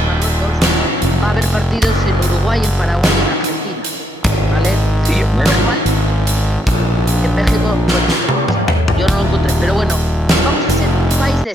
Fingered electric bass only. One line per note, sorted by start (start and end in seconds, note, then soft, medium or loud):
0.00 0.83 D#1 medium
1.02 1.73 F1 medium
1.83 3.25 F#1 medium
4.25 5.67 G#1 loud
5.85 6.57 G#1 medium
6.66 8.09 A#1 loud
9.08 10.51 D#1 loud
10.69 11.40 F1 medium